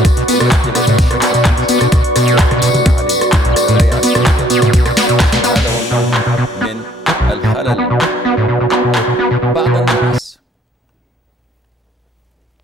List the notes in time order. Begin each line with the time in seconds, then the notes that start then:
Already playing: F#4 B4 D5 C#6
0.05 kick, cross-stick, closed hi-hat, tambourine
0.17 B2, closed hi-hat
0.28 B3, open hi-hat, tambourine
0.40 B2, cross-stick, closed hi-hat, tambourine
0.51 E3, kick, clap, closed hi-hat, tambourine
0.64 closed hi-hat, mid tom
0.75 B3, cross-stick, open hi-hat, tambourine
0.87 A2, closed hi-hat, mid tom, tambourine
0.98 B2, kick, closed hi-hat, tambourine
1.11 B2, cross-stick, closed hi-hat
1.22 B3, clap, open hi-hat, tambourine
1.34 B2, closed hi-hat, tambourine
1.45 A2, kick, cross-stick, clap, closed hi-hat, tambourine
1.57 B2, closed hi-hat
1.68 B3, open hi-hat, tambourine
1.81 B2, cross-stick, closed hi-hat, tambourine
1.92 B2, kick, cross-stick, closed hi-hat, tambourine
2.04 closed hi-hat
2.16 B2, cross-stick, open hi-hat, tambourine
2.28 closed hi-hat, tambourine
2.39 A2, kick, clap, closed hi-hat, tambourine
2.51 B2, cross-stick, closed hi-hat, mid tom
2.62 B2, open hi-hat, tambourine
2.74 closed hi-hat, mid tom, tambourine
2.86 B3, kick, cross-stick, closed hi-hat, tambourine
2.98 closed hi-hat
3.09 open hi-hat, tambourine
3.21 cross-stick, closed hi-hat, tambourine
3.33 E3, kick, clap, closed hi-hat, tambourine
3.45 B1, closed hi-hat
3.56 cross-stick, open hi-hat, tambourine
3.68 A2, closed hi-hat, tambourine
3.79 kick, cross-stick, closed hi-hat, tambourine
3.92 B2, cross-stick, closed hi-hat, tambourine
4.03 B3, open hi-hat, tambourine
4.15 B2, cross-stick, closed hi-hat, mid tom, tambourine
4.27 E3, kick, cross-stick, clap, closed hi-hat, tambourine
4.39 closed hi-hat, mid tom
4.50 B3, open hi-hat, tambourine
4.62 A2, cross-stick, closed hi-hat, mid tom, tambourine
4.73 B2, kick, closed hi-hat, tambourine
4.85 B2, cross-stick, closed hi-hat, tambourine
4.97 B3, snare, open hi-hat, tambourine
5.09 B2, closed hi-hat, tambourine
5.20 A2, kick, snare, clap, closed hi-hat, tambourine
5.32 B2, snare, closed hi-hat
5.44 B3, open hi-hat, tambourine
5.56 B2, kick, snare, closed hi-hat
5.67 B2 F#4, crash
5.86 B4 A5
5.91 B2
6.14 A2, clap
6.26 B2
6.37 B2
6.61 B3 D5
7.08 E3, clap
7.20 B1
7.43 A2
7.67 B2
7.78 B3
7.90 B2
8.02 E3, clap
8.25 B3
8.37 A2
8.48 B2
8.60 B2
8.72 B3, clap
8.84 B2
8.95 A2, clap
9.07 B2 G#5
9.19 B3
9.31 B2
9.42 B2
9.65 B2
9.89 A2, clap
10.01 B2
10.12 B2